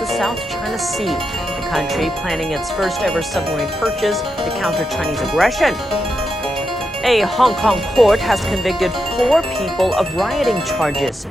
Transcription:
0.09 0.27 A#2 medium
0.09 0.24 C#5 medium
0.23 0.38 A#5 medium
0.37 0.52 C#5 medium
0.51 0.65 F4 medium
0.66 0.79 F#4 medium
0.79 0.93 F4 medium
0.93 1.07 C#5 medium
1.07 1.21 F4 medium
1.20 1.40 C#4 medium
1.20 1.35 C#5 medium
1.33 1.48 A#5 medium
1.38 1.58 F3 medium
1.47 1.62 C#5 medium
1.62 1.76 F4 medium
1.75 1.93 C#3 medium
1.75 1.90 G#5 medium
1.90 2.04 C#5 soft
2.02 2.17 F4 soft
2.17 2.30 G#5 soft
2.30 2.44 C#5 soft
2.43 2.57 G#5 soft
2.56 2.70 F4 soft
2.70 2.83 D#4 soft
2.82 3.01 C#4 soft
2.82 2.96 F4 soft
2.96 3.18 G#3 soft
2.96 3.09 G#5 soft
3.08 3.22 C#5 medium
3.22 3.35 G#5 soft
3.34 3.51 C#3 medium
3.34 3.48 G5 medium
3.46 3.61 D#5 soft
3.59 3.67 D#4 soft
3.68 3.87 D#4 soft
3.68 3.86 G5 soft
3.86 4.00 D#5 soft
3.98 4.10 D#4 soft
3.98 4.13 G5 medium
4.12 4.26 D#4 medium
4.25 4.38 C#4 soft
4.38 4.57 A#3 soft
4.38 4.52 D#4 soft
4.51 4.65 G5 medium
4.55 4.74 G3 soft
4.64 4.78 D#5 medium
4.73 4.91 D#4 soft
4.73 4.90 G5 medium
4.91 5.08 C3 medium
4.91 5.05 G#5 medium
5.04 5.17 D#5 medium
5.17 5.24 D#4 soft
5.25 5.43 D#4 soft
5.25 5.42 G#5 soft
5.41 5.55 D#5 medium
5.54 5.66 D#4 medium
5.54 5.68 G#5 medium
5.67 5.81 D#4 medium
5.79 5.92 C#4 soft
5.91 6.10 G#3 medium
5.91 6.05 D#4 medium
6.05 6.19 G#5 medium
6.10 6.27 C4 soft
6.18 6.32 D#5 medium
6.27 6.44 D#4 soft
6.27 6.42 G#5 medium
6.43 6.60 C#3 medium
6.43 6.57 G#5 medium
6.56 6.70 C#5 medium
6.68 6.82 F4 soft
6.81 6.94 G#5 medium
6.94 7.07 C#5 medium
7.06 7.20 G#5 medium
7.20 7.33 F4 medium
7.32 7.45 D#4 soft
7.45 7.62 C#4 medium
7.45 7.58 F4 medium
7.58 7.71 G#5 medium
7.63 7.79 G#3 medium
7.71 7.83 C#5 medium
7.83 7.95 G#5 medium
7.96 8.11 C#3 medium
7.96 8.08 A#5 medium
8.09 8.21 C#5 medium
8.20 8.33 F4 medium
8.32 8.45 A#5 medium
8.44 8.57 C#5 medium
8.57 8.69 A#5 medium
8.69 8.82 F4 medium
8.81 8.93 D#4 soft
8.94 9.11 C#4 medium
8.94 9.07 F4 medium
9.06 9.18 A#5 medium
9.11 9.27 A#3 soft
9.19 9.31 C#5 medium
9.32 9.43 A#5 medium
9.44 9.59 C3 medium
9.44 9.56 A5 medium
9.55 9.68 D#5 medium
9.68 9.80 F4 medium
9.80 9.93 A5 medium
9.92 10.05 D#5 medium
10.06 10.19 A5 medium
10.19 10.31 F4 medium
10.31 10.43 D#4 soft
10.44 10.61 D#4 medium
10.44 10.57 F4 medium
10.56 10.78 C4 soft
10.56 10.70 A5 medium
10.69 10.82 D#5 medium
10.82 10.95 A5 medium
10.95 11.09 C#3 medium
10.95 11.08 A#5 medium

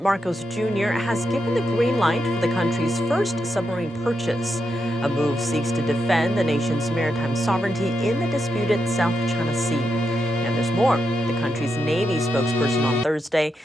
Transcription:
0.08 3.96 A#2 soft
0.08 3.96 A#3 soft
0.08 3.96 F4 soft
0.08 3.96 C#5 soft
3.99 7.69 A#2 soft
3.99 7.69 A#3 soft
3.99 7.69 F4 soft
3.99 7.70 C#5 soft
7.73 11.52 A#2 soft
7.73 11.52 A#3 soft
7.73 11.58 F4 soft
7.73 11.58 C#5 soft
11.56 13.04 A#2 soft
11.56 13.04 A#3 soft
11.56 13.04 F#4 soft
11.56 13.04 D#5 soft

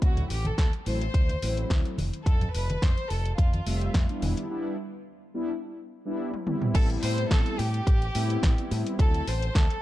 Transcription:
0.02 0.23 D2 medium
0.02 0.28 F#3 medium
0.02 0.28 A3 medium
0.02 0.28 C4 medium
0.02 0.28 E4 loud
0.02 0.28 F#4 medium
0.02 kick loud
0.02 closed hi-hat medium
0.17 closed hi-hat soft
0.17 low conga medium
0.30 0.51 A1 medium
0.30 0.44 G4 medium
0.30 open hi-hat medium
0.45 0.57 A4 medium
0.45 closed hi-hat soft
0.45 high conga medium
0.58 0.69 D2 medium
0.58 0.71 A4 medium
0.58 kick loud
0.58 snare loud
0.58 closed hi-hat medium
0.73 closed hi-hat soft
0.86 1.07 A1 medium
0.86 1.03 F#3 medium
0.86 1.03 A3 medium
0.86 1.03 C4 medium
0.86 1.04 E4 loud
0.86 1.66 C5 loud
0.86 open hi-hat medium
1.01 closed hi-hat soft
1.14 1.35 D2 medium
1.14 kick loud
1.14 closed hi-hat medium
1.29 closed hi-hat soft
1.29 high conga medium
1.42 1.63 A1 medium
1.42 1.97 F#3 medium
1.42 1.97 A3 medium
1.42 1.97 C4 medium
1.42 1.97 E4 loud
1.42 open hi-hat loud
1.57 closed hi-hat soft
1.70 1.81 D2 medium
1.70 kick loud
1.70 snare loud
1.70 closed hi-hat medium
1.85 closed hi-hat soft
1.98 2.09 F1 medium
1.98 open hi-hat medium
1.98 high conga medium
2.14 closed hi-hat soft
2.26 2.47 F2 medium
2.26 2.53 A4 loud
2.26 kick loud
2.26 closed hi-hat medium
2.41 closed hi-hat soft
2.41 low conga medium
2.54 2.75 F1 medium
2.54 2.81 B4 medium
2.54 open hi-hat medium
2.70 closed hi-hat soft
2.70 high conga medium
2.82 2.93 F2 medium
2.82 3.11 C5 loud
2.82 kick loud
2.82 snare loud
2.82 closed hi-hat medium
2.98 closed hi-hat soft
3.10 3.31 F1 medium
3.10 3.38 A4 loud
3.10 open hi-hat medium
3.26 closed hi-hat soft
3.38 3.59 F2 medium
3.38 4.19 F4 medium
3.38 kick loud
3.38 closed hi-hat medium
3.53 closed hi-hat soft
3.53 high conga medium
3.66 3.87 F1 medium
3.66 4.06 G3 medium
3.66 4.06 A3 medium
3.66 4.06 C4 medium
3.66 4.06 E5 loud
3.66 open hi-hat medium
3.81 closed hi-hat soft
3.94 4.05 F2 loud
3.94 kick loud
3.94 snare loud
3.94 closed hi-hat medium
4.09 4.47 G3 medium
4.09 4.47 B3 medium
4.09 4.47 D4 medium
4.09 4.48 E4 medium
4.09 closed hi-hat soft
4.22 4.33 E1 loud
4.22 open hi-hat medium
4.22 high conga medium
4.37 closed hi-hat soft
4.50 4.76 G3 medium
4.50 4.77 B3 medium
4.50 4.77 D4 medium
4.50 4.77 E4 loud
5.34 5.51 G3 medium
5.34 5.52 B3 medium
5.34 5.52 D4 medium
5.34 5.52 E4 loud
6.05 6.31 G3 medium
6.05 6.31 B3 medium
6.05 6.32 D4 medium
6.05 6.32 E4 loud
6.34 high tom soft
6.46 6.72 G3 medium
6.46 6.73 B3 medium
6.46 6.74 C4 medium
6.46 6.74 E4 loud
6.46 mid tom medium
6.62 mid tom medium
6.73 6.96 A1 loud
6.73 7.58 G3 loud
6.73 7.59 B3 medium
6.73 7.59 C4 medium
6.73 7.59 E4 loud
6.73 6.88 A4 loud
6.73 kick loud
6.73 closed hi-hat medium
6.73 crash loud
6.90 closed hi-hat soft
7.03 7.24 A2 medium
7.03 7.29 C5 loud
7.03 open hi-hat loud
7.18 closed hi-hat soft
7.31 7.42 A1 medium
7.31 7.57 A4 loud
7.31 kick loud
7.31 snare loud
7.31 closed hi-hat medium
7.46 closed hi-hat soft
7.59 7.80 A2 medium
7.59 8.71 G4 medium
7.59 open hi-hat medium
7.74 closed hi-hat soft
7.87 8.08 A1 medium
7.87 kick loud
7.87 closed hi-hat medium
8.02 closed hi-hat soft
8.14 8.36 A2 medium
8.14 8.54 G3 medium
8.14 8.54 B3 medium
8.14 8.54 C4 medium
8.14 8.55 E4 loud
8.14 open hi-hat loud
8.30 closed hi-hat soft
8.43 8.54 A1 loud
8.43 kick loud
8.43 snare loud
8.43 closed hi-hat medium
8.58 8.96 G3 medium
8.58 8.96 B3 medium
8.58 8.96 C4 medium
8.58 8.96 E4 medium
8.58 closed hi-hat soft
8.71 8.82 A2 loud
8.71 open hi-hat medium
8.86 closed hi-hat soft
8.99 9.20 D2 loud
8.99 9.25 F#3 medium
8.99 9.25 A3 medium
8.99 9.25 C4 medium
8.99 9.25 E4 loud
8.99 9.25 A4 loud
8.99 kick loud
8.99 closed hi-hat medium
9.14 closed hi-hat soft
9.27 9.48 A1 medium
9.27 9.55 C5 loud
9.27 open hi-hat loud
9.42 closed hi-hat soft
9.55 9.66 D2 medium
9.55 9.82 A4 loud
9.55 kick loud
9.55 snare loud
9.55 closed hi-hat medium
9.70 closed hi-hat soft

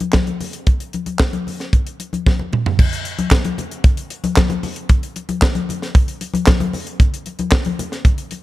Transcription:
0.00 closed hi-hat soft
0.00 high conga medium
0.13 kick loud
0.13 snare loud
0.13 clap medium
0.13 high conga medium
0.27 closed hi-hat soft
0.27 high conga medium
0.40 open hi-hat medium
0.40 muted conga soft
0.40 low conga medium
0.53 closed hi-hat medium
0.67 kick loud
0.67 closed hi-hat medium
0.67 muted conga soft
0.80 closed hi-hat medium
0.93 closed hi-hat soft
0.93 muted conga soft
0.93 high conga medium
1.06 closed hi-hat medium
1.06 high conga medium
1.19 kick loud
1.19 snare loud
1.19 clap medium
1.33 closed hi-hat soft
1.33 high conga medium
1.47 open hi-hat medium
1.47 low conga medium
1.60 snare soft
1.60 closed hi-hat soft
1.73 kick loud
1.73 closed hi-hat medium
1.87 closed hi-hat medium
2.00 closed hi-hat medium
2.00 muted conga soft
2.13 closed hi-hat soft
2.13 high conga medium
2.27 kick loud
2.27 snare medium
2.27 high conga medium
2.39 high conga medium
2.39 low conga medium
2.53 mid tom medium
2.53 muted conga soft
2.53 low conga medium
2.66 floor tom medium
2.79 kick loud
2.79 crash loud
2.79 muted conga soft
2.93 closed hi-hat medium
3.05 closed hi-hat medium
3.19 closed hi-hat soft
3.19 high conga medium
3.31 kick loud
3.31 snare loud
3.31 clap loud
3.45 closed hi-hat soft
3.45 high conga medium
3.58 closed hi-hat medium
3.58 muted conga soft
3.58 low conga medium
3.71 closed hi-hat soft
3.84 kick loud
3.84 closed hi-hat medium
3.97 closed hi-hat medium
4.10 closed hi-hat medium
4.24 closed hi-hat soft
4.24 high conga medium
4.36 kick loud
4.36 snare loud
4.36 clap loud
4.36 muted conga soft
4.36 high conga medium
4.50 closed hi-hat soft
4.50 high conga medium
4.50 low conga medium
4.63 open hi-hat medium
4.63 muted conga soft
4.63 low conga medium
4.76 closed hi-hat medium
4.89 kick loud
4.89 closed hi-hat medium
4.89 muted conga soft
5.03 closed hi-hat medium
5.16 closed hi-hat medium
5.16 muted conga soft
5.29 closed hi-hat medium
5.29 high conga medium
5.42 kick loud
5.42 snare loud
5.42 clap loud
5.55 closed hi-hat soft
5.55 high conga medium
5.69 closed hi-hat medium
5.69 low conga medium
5.82 snare soft
5.82 closed hi-hat soft
5.95 kick loud
5.95 closed hi-hat medium
6.08 closed hi-hat medium
6.21 closed hi-hat medium
6.21 muted conga soft
6.34 closed hi-hat medium
6.34 high conga medium
6.46 kick loud
6.46 snare loud
6.46 clap loud
6.46 muted conga soft
6.46 high conga loud
6.60 closed hi-hat soft
6.60 high conga medium
6.60 low conga medium
6.73 open hi-hat medium
6.73 muted conga soft
6.73 low conga medium
6.87 closed hi-hat medium
7.00 kick loud
7.00 closed hi-hat medium
7.14 closed hi-hat medium
7.26 closed hi-hat medium
7.26 muted conga soft
7.39 closed hi-hat medium
7.39 high conga medium
7.51 kick loud
7.51 snare loud
7.51 clap medium
7.51 muted conga soft
7.65 closed hi-hat soft
7.65 high conga medium
7.79 closed hi-hat medium
7.79 muted conga soft
7.79 low conga medium
7.92 snare soft
7.92 closed hi-hat soft
8.05 kick loud
8.05 closed hi-hat medium
8.05 muted conga soft
8.18 closed hi-hat medium
8.31 closed hi-hat medium
8.31 muted conga soft

